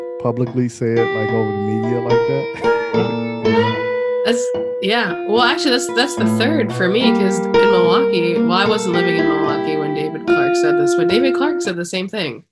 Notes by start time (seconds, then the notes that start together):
Already playing: G2 F4 B4
0.47 C3
0.96 G4
1.28 C3
1.83 E4
2.09 C3 A#4
2.64 A#4
2.93 A#2 A4
3.44 A2 A#4
3.65 B4
3.74 G2
4.54 G2
5.07 F4
5.36 G2
5.89 B4
6.17 A2
6.70 B2
7.00 C3 G3 A#3 G4
7.54 A#4
7.83 C3
8.36 A#3
8.65 C3 A4
8.93 G4
9.19 E4
9.44 C3 D#4
9.48 E4
10.27 G2 F4
11.09 G2
11.65 F4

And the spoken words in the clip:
publicly say it like over the media like that. Yeah. you know? That's yeah. Well, actually, that's that's the third for me because in Milwaukee, well, I wasn't living in Milwaukee when David Clarke said this, but David Clarke said the same thing.